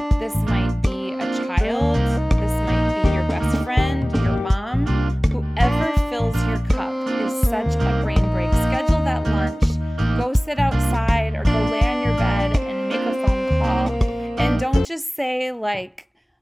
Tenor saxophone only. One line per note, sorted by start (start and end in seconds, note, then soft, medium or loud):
0.00 0.45 D4 loud
0.87 1.55 C4 medium
1.60 2.19 A#3 medium
2.18 4.14 D#4 loud
5.63 6.31 D4 loud
6.73 7.48 C4 medium
7.46 8.06 A#3 medium
8.04 10.00 D#4 loud
11.47 12.59 D4 loud
12.57 12.93 C4 loud
12.94 13.90 C4 loud
13.88 14.38 A#3 medium
14.40 14.56 D4 medium
14.77 14.85 C4 medium